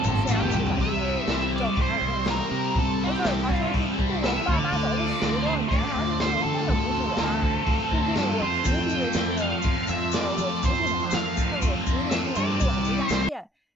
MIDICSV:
0, 0, Header, 1, 6, 480
1, 0, Start_track
1, 0, Tempo, 492611
1, 759, Time_signature, 4, 2, 24, 8
1, 12949, End_track
2, 0, Start_track
2, 0, Title_t, "Lead electric guitar"
2, 0, Program_c, 0, 29
2, 0, Note_on_c, 0, 69, 83
2, 305, Note_on_c, 0, 67, 90
2, 480, Note_off_c, 0, 69, 0
2, 739, Note_off_c, 0, 67, 0
2, 791, Note_on_c, 0, 76, 102
2, 1455, Note_off_c, 0, 76, 0
2, 1520, Note_on_c, 0, 74, 88
2, 1724, Note_off_c, 0, 74, 0
2, 1769, Note_on_c, 0, 72, 92
2, 2191, Note_off_c, 0, 72, 0
2, 2243, Note_on_c, 0, 70, 86
2, 2714, Note_off_c, 0, 70, 0
2, 2718, Note_on_c, 0, 69, 86
2, 2945, Note_off_c, 0, 69, 0
2, 2961, Note_on_c, 0, 67, 78
2, 3448, Note_off_c, 0, 67, 0
2, 3448, Note_on_c, 0, 65, 78
2, 3620, Note_off_c, 0, 65, 0
2, 4128, Note_on_c, 0, 76, 90
2, 4370, Note_off_c, 0, 76, 0
2, 4376, Note_on_c, 0, 74, 91
2, 5314, Note_on_c, 0, 72, 83
2, 5355, Note_off_c, 0, 74, 0
2, 5379, Note_off_c, 0, 72, 0
2, 5544, Note_on_c, 0, 74, 91
2, 6045, Note_on_c, 0, 72, 85
2, 6046, Note_off_c, 0, 74, 0
2, 6258, Note_off_c, 0, 72, 0
2, 6262, Note_on_c, 0, 69, 90
2, 8206, Note_off_c, 0, 69, 0
2, 8210, Note_on_c, 0, 72, 94
2, 8442, Note_on_c, 0, 79, 108
2, 8451, Note_off_c, 0, 72, 0
2, 9121, Note_off_c, 0, 79, 0
2, 9166, Note_on_c, 0, 77, 100
2, 9637, Note_off_c, 0, 77, 0
2, 9641, Note_on_c, 0, 76, 91
2, 9880, Note_off_c, 0, 76, 0
2, 9884, Note_on_c, 0, 74, 91
2, 10375, Note_off_c, 0, 74, 0
2, 10379, Note_on_c, 0, 72, 95
2, 10853, Note_on_c, 0, 77, 82
2, 10863, Note_off_c, 0, 72, 0
2, 11293, Note_off_c, 0, 77, 0
2, 11789, Note_on_c, 0, 76, 103
2, 11855, Note_off_c, 0, 76, 0
2, 12049, Note_on_c, 0, 74, 104
2, 12741, Note_off_c, 0, 74, 0
2, 12741, Note_on_c, 0, 72, 104
2, 12949, Note_off_c, 0, 72, 0
2, 12949, End_track
3, 0, Start_track
3, 0, Title_t, "Distorted electric guitar"
3, 0, Program_c, 1, 30
3, 0, Note_on_c, 1, 41, 68
3, 0, Note_on_c, 1, 48, 87
3, 0, Note_on_c, 1, 53, 87
3, 257, Note_off_c, 1, 41, 0
3, 259, Note_off_c, 1, 53, 0
3, 269, Note_on_c, 1, 41, 76
3, 272, Note_off_c, 1, 48, 0
3, 287, Note_on_c, 1, 48, 82
3, 303, Note_on_c, 1, 53, 80
3, 739, Note_off_c, 1, 41, 0
3, 748, Note_off_c, 1, 48, 0
3, 757, Note_off_c, 1, 53, 0
3, 760, Note_on_c, 1, 48, 66
3, 990, Note_on_c, 1, 64, 70
3, 1237, Note_on_c, 1, 60, 68
3, 1473, Note_on_c, 1, 55, 67
3, 1702, Note_off_c, 1, 64, 0
3, 1714, Note_on_c, 1, 64, 74
3, 1958, Note_off_c, 1, 48, 0
3, 1960, Note_off_c, 1, 60, 0
3, 1964, Note_on_c, 1, 60, 63
3, 2189, Note_off_c, 1, 64, 0
3, 2201, Note_on_c, 1, 64, 69
3, 2441, Note_off_c, 1, 60, 0
3, 2445, Note_on_c, 1, 60, 66
3, 2675, Note_off_c, 1, 55, 0
3, 2680, Note_on_c, 1, 48, 69
3, 2913, Note_off_c, 1, 64, 0
3, 2925, Note_on_c, 1, 64, 72
3, 3164, Note_off_c, 1, 60, 0
3, 3168, Note_on_c, 1, 60, 71
3, 3402, Note_on_c, 1, 55, 69
3, 3627, Note_off_c, 1, 64, 0
3, 3639, Note_on_c, 1, 64, 77
3, 3874, Note_off_c, 1, 60, 0
3, 3878, Note_on_c, 1, 60, 66
3, 3879, Note_off_c, 1, 48, 0
3, 4113, Note_off_c, 1, 64, 0
3, 4124, Note_on_c, 1, 64, 71
3, 4360, Note_off_c, 1, 55, 0
3, 4361, Note_off_c, 1, 64, 0
3, 4364, Note_on_c, 1, 50, 66
3, 4393, Note_off_c, 1, 60, 0
3, 4602, Note_off_c, 1, 50, 0
3, 4606, Note_on_c, 1, 50, 70
3, 4847, Note_on_c, 1, 65, 73
3, 5090, Note_on_c, 1, 60, 67
3, 5325, Note_on_c, 1, 57, 71
3, 5561, Note_off_c, 1, 65, 0
3, 5565, Note_on_c, 1, 65, 79
3, 5802, Note_off_c, 1, 50, 0
3, 5803, Note_off_c, 1, 60, 0
3, 5807, Note_on_c, 1, 60, 65
3, 6035, Note_off_c, 1, 65, 0
3, 6038, Note_on_c, 1, 65, 70
3, 6264, Note_off_c, 1, 60, 0
3, 6268, Note_on_c, 1, 60, 64
3, 6516, Note_on_c, 1, 50, 69
3, 6753, Note_off_c, 1, 65, 0
3, 6757, Note_on_c, 1, 65, 73
3, 6981, Note_off_c, 1, 60, 0
3, 6985, Note_on_c, 1, 60, 66
3, 7230, Note_off_c, 1, 57, 0
3, 7233, Note_on_c, 1, 57, 63
3, 7465, Note_off_c, 1, 65, 0
3, 7469, Note_on_c, 1, 65, 76
3, 7698, Note_off_c, 1, 60, 0
3, 7702, Note_on_c, 1, 60, 67
3, 7717, Note_off_c, 1, 50, 0
3, 7940, Note_off_c, 1, 65, 0
3, 7944, Note_on_c, 1, 65, 70
3, 8181, Note_off_c, 1, 60, 0
3, 8184, Note_on_c, 1, 60, 67
3, 8428, Note_on_c, 1, 41, 68
3, 8666, Note_off_c, 1, 65, 0
3, 8669, Note_on_c, 1, 65, 72
3, 8904, Note_off_c, 1, 60, 0
3, 8908, Note_on_c, 1, 60, 66
3, 9145, Note_off_c, 1, 57, 0
3, 9149, Note_on_c, 1, 57, 65
3, 9374, Note_off_c, 1, 65, 0
3, 9385, Note_on_c, 1, 65, 77
3, 9623, Note_off_c, 1, 60, 0
3, 9627, Note_on_c, 1, 60, 65
3, 9633, Note_off_c, 1, 41, 0
3, 9859, Note_off_c, 1, 65, 0
3, 9870, Note_on_c, 1, 65, 76
3, 10099, Note_off_c, 1, 60, 0
3, 10103, Note_on_c, 1, 60, 68
3, 10353, Note_on_c, 1, 41, 70
3, 10354, Note_off_c, 1, 57, 0
3, 10575, Note_off_c, 1, 65, 0
3, 10586, Note_on_c, 1, 65, 72
3, 10829, Note_off_c, 1, 60, 0
3, 10833, Note_on_c, 1, 60, 69
3, 11067, Note_on_c, 1, 57, 67
3, 11302, Note_off_c, 1, 65, 0
3, 11314, Note_on_c, 1, 65, 82
3, 11556, Note_off_c, 1, 41, 0
3, 11560, Note_off_c, 1, 60, 0
3, 11564, Note_on_c, 1, 60, 67
3, 11790, Note_off_c, 1, 65, 0
3, 11801, Note_on_c, 1, 65, 76
3, 12037, Note_off_c, 1, 60, 0
3, 12041, Note_on_c, 1, 60, 73
3, 12272, Note_off_c, 1, 57, 0
3, 12272, Note_on_c, 1, 48, 71
3, 12280, Note_off_c, 1, 65, 0
3, 12513, Note_on_c, 1, 64, 77
3, 12746, Note_off_c, 1, 60, 0
3, 12749, Note_on_c, 1, 60, 74
3, 12949, Note_off_c, 1, 48, 0
3, 12949, Note_off_c, 1, 60, 0
3, 12949, Note_off_c, 1, 64, 0
3, 12949, End_track
4, 0, Start_track
4, 0, Title_t, "Transistor combo organ"
4, 0, Program_c, 2, 18
4, 0, Note_on_c, 2, 53, 64
4, 0, Note_on_c, 2, 57, 60
4, 0, Note_on_c, 2, 62, 60
4, 0, Note_on_c, 2, 69, 75
4, 724, Note_off_c, 2, 57, 0
4, 726, Note_off_c, 2, 69, 0
4, 737, Note_off_c, 2, 53, 0
4, 737, Note_off_c, 2, 62, 0
4, 744, Note_on_c, 2, 60, 53
4, 745, Note_on_c, 2, 52, 60
4, 749, Note_on_c, 2, 55, 52
4, 753, Note_on_c, 2, 67, 64
4, 2655, Note_off_c, 2, 67, 0
4, 2673, Note_on_c, 2, 69, 68
4, 4315, Note_off_c, 2, 52, 0
4, 4316, Note_off_c, 2, 55, 0
4, 4370, Note_on_c, 2, 53, 66
4, 4379, Note_on_c, 2, 62, 63
4, 6269, Note_off_c, 2, 62, 0
4, 6292, Note_on_c, 2, 76, 63
4, 8423, Note_off_c, 2, 76, 0
4, 8425, Note_on_c, 2, 57, 55
4, 10311, Note_off_c, 2, 60, 0
4, 10343, Note_on_c, 2, 62, 54
4, 12233, Note_off_c, 2, 57, 0
4, 12237, Note_off_c, 2, 69, 0
4, 12245, Note_off_c, 2, 53, 0
4, 12251, Note_off_c, 2, 62, 0
4, 12275, Note_on_c, 2, 67, 69
4, 12279, Note_on_c, 2, 55, 57
4, 12283, Note_on_c, 2, 52, 62
4, 12286, Note_on_c, 2, 60, 59
4, 12949, Note_off_c, 2, 52, 0
4, 12949, Note_off_c, 2, 55, 0
4, 12949, Note_off_c, 2, 60, 0
4, 12949, Note_off_c, 2, 67, 0
4, 12949, End_track
5, 0, Start_track
5, 0, Title_t, "Fingered electric bass"
5, 0, Program_c, 3, 33
5, 48, Note_on_c, 3, 31, 82
5, 260, Note_off_c, 3, 31, 0
5, 278, Note_on_c, 3, 33, 90
5, 495, Note_off_c, 3, 33, 0
5, 523, Note_on_c, 3, 36, 91
5, 737, Note_off_c, 3, 36, 0
5, 766, Note_on_c, 3, 36, 85
5, 1137, Note_off_c, 3, 36, 0
5, 1243, Note_on_c, 3, 36, 82
5, 1616, Note_off_c, 3, 36, 0
5, 1725, Note_on_c, 3, 36, 85
5, 1816, Note_off_c, 3, 36, 0
5, 1964, Note_on_c, 3, 36, 83
5, 2336, Note_off_c, 3, 36, 0
5, 2447, Note_on_c, 3, 48, 87
5, 2685, Note_on_c, 3, 36, 91
5, 2700, Note_off_c, 3, 48, 0
5, 3057, Note_off_c, 3, 36, 0
5, 3167, Note_on_c, 3, 36, 87
5, 3538, Note_off_c, 3, 36, 0
5, 3649, Note_on_c, 3, 36, 95
5, 3738, Note_off_c, 3, 36, 0
5, 3888, Note_on_c, 3, 36, 85
5, 4259, Note_off_c, 3, 36, 0
5, 4368, Note_on_c, 3, 38, 86
5, 4458, Note_off_c, 3, 38, 0
5, 4601, Note_on_c, 3, 38, 97
5, 4975, Note_off_c, 3, 38, 0
5, 5087, Note_on_c, 3, 38, 86
5, 5458, Note_off_c, 3, 38, 0
5, 5565, Note_on_c, 3, 38, 92
5, 5656, Note_off_c, 3, 38, 0
5, 5802, Note_on_c, 3, 38, 88
5, 6175, Note_off_c, 3, 38, 0
5, 6282, Note_on_c, 3, 50, 92
5, 6520, Note_on_c, 3, 38, 92
5, 6534, Note_off_c, 3, 50, 0
5, 6894, Note_off_c, 3, 38, 0
5, 6991, Note_on_c, 3, 38, 83
5, 7369, Note_off_c, 3, 38, 0
5, 7475, Note_on_c, 3, 38, 93
5, 7570, Note_off_c, 3, 38, 0
5, 7720, Note_on_c, 3, 38, 80
5, 7907, Note_off_c, 3, 38, 0
5, 7953, Note_on_c, 3, 43, 77
5, 8171, Note_off_c, 3, 43, 0
5, 8194, Note_on_c, 3, 41, 80
5, 8436, Note_off_c, 3, 41, 0
5, 8439, Note_on_c, 3, 41, 93
5, 8814, Note_off_c, 3, 41, 0
5, 8913, Note_on_c, 3, 41, 87
5, 9290, Note_off_c, 3, 41, 0
5, 9403, Note_on_c, 3, 41, 91
5, 9495, Note_off_c, 3, 41, 0
5, 9639, Note_on_c, 3, 41, 88
5, 10013, Note_off_c, 3, 41, 0
5, 10117, Note_on_c, 3, 53, 90
5, 10365, Note_on_c, 3, 41, 91
5, 10379, Note_off_c, 3, 53, 0
5, 10737, Note_off_c, 3, 41, 0
5, 10843, Note_on_c, 3, 41, 90
5, 11216, Note_off_c, 3, 41, 0
5, 11327, Note_on_c, 3, 41, 88
5, 11417, Note_off_c, 3, 41, 0
5, 11567, Note_on_c, 3, 41, 86
5, 11938, Note_off_c, 3, 41, 0
5, 12048, Note_on_c, 3, 43, 89
5, 12293, Note_on_c, 3, 36, 95
5, 12307, Note_off_c, 3, 43, 0
5, 12662, Note_off_c, 3, 36, 0
5, 12764, Note_on_c, 3, 36, 89
5, 12949, Note_off_c, 3, 36, 0
5, 12949, End_track
6, 0, Start_track
6, 0, Title_t, "Drums"
6, 39, Note_on_c, 9, 70, 75
6, 44, Note_on_c, 9, 45, 101
6, 136, Note_off_c, 9, 70, 0
6, 141, Note_off_c, 9, 45, 0
6, 265, Note_on_c, 9, 70, 96
6, 281, Note_on_c, 9, 45, 98
6, 362, Note_off_c, 9, 70, 0
6, 379, Note_off_c, 9, 45, 0
6, 400, Note_on_c, 9, 43, 86
6, 498, Note_off_c, 9, 43, 0
6, 501, Note_on_c, 9, 70, 75
6, 521, Note_on_c, 9, 43, 103
6, 598, Note_off_c, 9, 70, 0
6, 618, Note_off_c, 9, 43, 0
6, 648, Note_on_c, 9, 43, 92
6, 746, Note_off_c, 9, 43, 0
6, 763, Note_on_c, 9, 36, 104
6, 764, Note_on_c, 9, 46, 58
6, 860, Note_off_c, 9, 36, 0
6, 861, Note_off_c, 9, 46, 0
6, 1244, Note_on_c, 9, 46, 52
6, 1245, Note_on_c, 9, 38, 106
6, 1342, Note_off_c, 9, 46, 0
6, 1343, Note_off_c, 9, 38, 0
6, 1721, Note_on_c, 9, 46, 52
6, 1726, Note_on_c, 9, 36, 107
6, 1818, Note_off_c, 9, 46, 0
6, 1823, Note_off_c, 9, 36, 0
6, 2202, Note_on_c, 9, 46, 52
6, 2203, Note_on_c, 9, 38, 108
6, 2299, Note_off_c, 9, 46, 0
6, 2300, Note_off_c, 9, 38, 0
6, 2683, Note_on_c, 9, 46, 52
6, 2685, Note_on_c, 9, 36, 110
6, 2780, Note_off_c, 9, 46, 0
6, 2783, Note_off_c, 9, 36, 0
6, 3165, Note_on_c, 9, 46, 55
6, 3166, Note_on_c, 9, 38, 109
6, 3262, Note_off_c, 9, 46, 0
6, 3263, Note_off_c, 9, 38, 0
6, 3406, Note_on_c, 9, 36, 79
6, 3504, Note_off_c, 9, 36, 0
6, 3642, Note_on_c, 9, 46, 53
6, 3647, Note_on_c, 9, 36, 105
6, 3739, Note_off_c, 9, 46, 0
6, 3744, Note_off_c, 9, 36, 0
6, 3887, Note_on_c, 9, 36, 85
6, 3984, Note_off_c, 9, 36, 0
6, 4130, Note_on_c, 9, 46, 55
6, 4131, Note_on_c, 9, 38, 108
6, 4228, Note_off_c, 9, 46, 0
6, 4229, Note_off_c, 9, 38, 0
6, 4366, Note_on_c, 9, 36, 98
6, 4463, Note_off_c, 9, 36, 0
6, 4608, Note_on_c, 9, 46, 58
6, 4705, Note_off_c, 9, 46, 0
6, 5083, Note_on_c, 9, 46, 55
6, 5084, Note_on_c, 9, 38, 105
6, 5180, Note_off_c, 9, 46, 0
6, 5181, Note_off_c, 9, 38, 0
6, 5564, Note_on_c, 9, 36, 108
6, 5567, Note_on_c, 9, 46, 54
6, 5661, Note_off_c, 9, 36, 0
6, 5664, Note_off_c, 9, 46, 0
6, 6041, Note_on_c, 9, 46, 54
6, 6042, Note_on_c, 9, 38, 104
6, 6138, Note_off_c, 9, 46, 0
6, 6139, Note_off_c, 9, 38, 0
6, 6402, Note_on_c, 9, 38, 30
6, 6499, Note_off_c, 9, 38, 0
6, 6516, Note_on_c, 9, 46, 54
6, 6517, Note_on_c, 9, 36, 114
6, 6614, Note_off_c, 9, 36, 0
6, 6614, Note_off_c, 9, 46, 0
6, 6985, Note_on_c, 9, 46, 52
6, 6986, Note_on_c, 9, 38, 105
6, 7083, Note_off_c, 9, 38, 0
6, 7083, Note_off_c, 9, 46, 0
6, 7233, Note_on_c, 9, 36, 80
6, 7331, Note_off_c, 9, 36, 0
6, 7468, Note_on_c, 9, 46, 55
6, 7473, Note_on_c, 9, 36, 114
6, 7565, Note_off_c, 9, 46, 0
6, 7571, Note_off_c, 9, 36, 0
6, 7713, Note_on_c, 9, 36, 83
6, 7811, Note_off_c, 9, 36, 0
6, 7948, Note_on_c, 9, 46, 54
6, 7949, Note_on_c, 9, 38, 104
6, 8045, Note_off_c, 9, 46, 0
6, 8046, Note_off_c, 9, 38, 0
6, 8422, Note_on_c, 9, 70, 96
6, 8431, Note_on_c, 9, 46, 57
6, 8434, Note_on_c, 9, 36, 109
6, 8519, Note_off_c, 9, 70, 0
6, 8528, Note_off_c, 9, 46, 0
6, 8532, Note_off_c, 9, 36, 0
6, 8551, Note_on_c, 9, 70, 28
6, 8648, Note_off_c, 9, 70, 0
6, 8665, Note_on_c, 9, 70, 67
6, 8762, Note_off_c, 9, 70, 0
6, 8777, Note_on_c, 9, 70, 25
6, 8875, Note_off_c, 9, 70, 0
6, 8893, Note_on_c, 9, 70, 95
6, 8913, Note_on_c, 9, 46, 54
6, 8914, Note_on_c, 9, 38, 109
6, 8990, Note_off_c, 9, 70, 0
6, 9010, Note_off_c, 9, 46, 0
6, 9011, Note_off_c, 9, 38, 0
6, 9133, Note_on_c, 9, 70, 74
6, 9230, Note_off_c, 9, 70, 0
6, 9377, Note_on_c, 9, 70, 97
6, 9393, Note_on_c, 9, 46, 55
6, 9399, Note_on_c, 9, 36, 109
6, 9474, Note_off_c, 9, 70, 0
6, 9491, Note_off_c, 9, 46, 0
6, 9496, Note_off_c, 9, 36, 0
6, 9620, Note_on_c, 9, 70, 83
6, 9718, Note_off_c, 9, 70, 0
6, 9858, Note_on_c, 9, 70, 107
6, 9882, Note_on_c, 9, 46, 56
6, 9883, Note_on_c, 9, 38, 107
6, 9956, Note_off_c, 9, 70, 0
6, 9979, Note_off_c, 9, 46, 0
6, 9980, Note_off_c, 9, 38, 0
6, 10112, Note_on_c, 9, 70, 86
6, 10209, Note_off_c, 9, 70, 0
6, 10355, Note_on_c, 9, 70, 109
6, 10362, Note_on_c, 9, 46, 54
6, 10363, Note_on_c, 9, 36, 110
6, 10452, Note_off_c, 9, 70, 0
6, 10459, Note_off_c, 9, 46, 0
6, 10460, Note_off_c, 9, 36, 0
6, 10476, Note_on_c, 9, 70, 30
6, 10573, Note_off_c, 9, 70, 0
6, 10587, Note_on_c, 9, 70, 72
6, 10684, Note_off_c, 9, 70, 0
6, 10717, Note_on_c, 9, 70, 29
6, 10815, Note_off_c, 9, 70, 0
6, 10822, Note_on_c, 9, 70, 103
6, 10843, Note_on_c, 9, 46, 52
6, 10844, Note_on_c, 9, 38, 111
6, 10920, Note_off_c, 9, 70, 0
6, 10940, Note_off_c, 9, 46, 0
6, 10941, Note_off_c, 9, 38, 0
6, 11077, Note_on_c, 9, 70, 72
6, 11085, Note_on_c, 9, 36, 76
6, 11174, Note_off_c, 9, 70, 0
6, 11182, Note_off_c, 9, 36, 0
6, 11318, Note_on_c, 9, 70, 99
6, 11325, Note_on_c, 9, 36, 106
6, 11326, Note_on_c, 9, 46, 52
6, 11415, Note_off_c, 9, 70, 0
6, 11423, Note_off_c, 9, 36, 0
6, 11424, Note_off_c, 9, 46, 0
6, 11559, Note_on_c, 9, 70, 76
6, 11563, Note_on_c, 9, 36, 83
6, 11656, Note_off_c, 9, 70, 0
6, 11661, Note_off_c, 9, 36, 0
6, 11801, Note_on_c, 9, 46, 53
6, 11802, Note_on_c, 9, 38, 106
6, 11805, Note_on_c, 9, 70, 95
6, 11898, Note_off_c, 9, 46, 0
6, 11899, Note_off_c, 9, 38, 0
6, 11902, Note_off_c, 9, 70, 0
6, 12038, Note_on_c, 9, 70, 72
6, 12135, Note_off_c, 9, 70, 0
6, 12171, Note_on_c, 9, 38, 30
6, 12268, Note_off_c, 9, 38, 0
6, 12278, Note_on_c, 9, 70, 94
6, 12283, Note_on_c, 9, 46, 56
6, 12286, Note_on_c, 9, 36, 115
6, 12376, Note_off_c, 9, 70, 0
6, 12381, Note_off_c, 9, 46, 0
6, 12384, Note_off_c, 9, 36, 0
6, 12404, Note_on_c, 9, 70, 26
6, 12501, Note_off_c, 9, 70, 0
6, 12518, Note_on_c, 9, 70, 62
6, 12615, Note_off_c, 9, 70, 0
6, 12645, Note_on_c, 9, 70, 27
6, 12743, Note_off_c, 9, 70, 0
6, 12754, Note_on_c, 9, 70, 87
6, 12773, Note_on_c, 9, 46, 59
6, 12774, Note_on_c, 9, 38, 108
6, 12851, Note_off_c, 9, 70, 0
6, 12870, Note_off_c, 9, 46, 0
6, 12871, Note_off_c, 9, 38, 0
6, 12949, End_track
0, 0, End_of_file